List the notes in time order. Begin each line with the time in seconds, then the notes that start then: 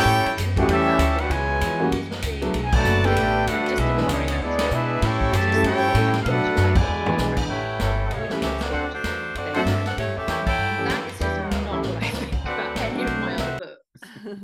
Already playing: C#4 E4 G4 A4 C#5 G5
0.05 A2
0.26 muted upright bass stroke, ride
0.37 F#2, kick, hi-hat pedal, ride
0.56 E3 G3 A3 C#4 D4 F#4 G4 B4 F#5, kick, ride
0.68 E2 G3 C#4 E4 G4 A4 E5, kick, ride
0.98 D2, kick, hi-hat pedal, ride
1.18 D4 F#4 G4 B4 F#5, ride
1.30 C#2 B2 E3 G#3 E4 B4 C#5 G#5, kick, ride
1.61 E2, kick, hi-hat pedal, ride
1.80 E3 G3 A#3 C#4 F#4
1.92 F#2, kick, ride
2.11 snare
2.22 C#2, kick, hi-hat pedal, ride
2.41 F#3 A3 B3 D4 A4, ride
2.53 B1, kick, ride
2.64 G#5
2.72 D3 F#3 A3 F#4 B4 D5 A5, kick, crash
2.85 F#1, hi-hat pedal
3.04 D3 A3 B3 D4 G4 A4 B4 G5, ride
3.16 A1, kick, ride
3.47 D2 A3 D4 F#4 A4 B4 F#5, kick, hi-hat pedal, ride
3.66 ride
3.78 B1 G#3 B3 D4 E4 G#4 B4 E5, kick, ride
3.97 E3 G#3 B3 D4 G#4, snare
4.08 C#2 G#3 B3 C#4 D4 E4 G#4 C#5, kick, hi-hat pedal, ride
4.28 ride
4.40 D2 G#3 B3 D4 E4 G#4 D5, kick
4.58 snare, ride
4.71 B2 G#3 B3 D4 E4 G#4 B4, kick, hi-hat pedal
4.75 E5
5.02 A2 C#4 E4 G4 A4 C#5 G5, kick, snare, ride
5.21 kick
5.32 F#2 C#3 E3 A3 G4 E5 A5, kick, hi-hat pedal, ride
5.36 C#5
5.52 G3 A3 C#4 E4 A4, ride
5.63 G2 C#4 E4 G4 A4 C#5 G5, kick, ride
5.94 A2 G3 A3 C#4 E4 A4, kick, hi-hat pedal, ride
6.13 snare, ride
6.22 B2 F5, kick, ride
6.27 F#3 A3 B3 D4 F#4 A4 B4 F#5
6.45 muted upright bass stroke
6.56 F#2, snare, hi-hat pedal
6.75 B2 D3 G#3 E4 B4 D5 G#5, kick, crash
6.88 E2
7.06 E3 G#3 B3 D4 G#4, floor tom
7.18 B1, snare, hi-hat pedal
7.37 kick, crash
7.47 A1 A3 E4 G4 A4 B4 C#5 G5, kick
7.79 G1 G3 C#4 E4 A4, kick, snare, hi-hat pedal, ride
8.11 B1 A3 E4 G4 C#5, kick, ride
8.30 E3 G3 A3 C#4 E4 G4 B4, muted upright bass stroke, snare
8.41 C#2 C#4 G4 A4 E5, kick, snare, hi-hat pedal, ride
8.61 C4 F#4 A4 D5, snare, ride
8.72 D2 D4 A4 C5 F#5
8.93 A3 D4 F#4 C5
9.04 E2, kick, snare, hi-hat pedal, ride
9.35 F#2 C4 F#4 A4 D5, kick, ride
9.54 D3 F#3 A3 C4 D4 F#4 A4 C5 E5 F#5, ride
9.65 G2, kick, snare, hi-hat pedal, ride
9.85 D4 A4 C5 F#5, snare, ride
9.97 A2 A3 E4 G4 C#5, kick, ride
10.06 G2
10.16 E2 C#4 G4 A4 E5
10.27 E2 E4 A4 C#5 G5, kick, snare, hi-hat pedal, ride
10.46 E4 A4 C#5 G5, kick, crash
10.58 G2
10.78 E3 G3 A3 C#4 G4
10.89 F#2, kick, snare, hi-hat pedal, ride
11.09 ride
11.19 E2 E3 G3 B3 D4 E4 G4 B4 D5 G5, kick, ride
11.51 D2, kick, snare, hi-hat pedal, ride
11.70 E3 G3 A3 C#4 E4 G4 A4 C#5 E5
11.82 A1, snare
12.02 snare
12.13 C#2, snare, hi-hat pedal
12.32 kick, crash
12.44 D2 A3 C4 D4 F#4 A4 B4 F#5, kick
12.75 A1 F#3 C4 D4 A4, kick, snare, hi-hat pedal, ride
12.94 D3 F#3 A3 C4 D4 F#4, muted upright bass stroke
12.98 C5
13.06 B1, kick, ride
13.28 G3 C4 E4 B4
13.37 C2 C4 F#4 A4 E5, kick, snare, hi-hat pedal, ride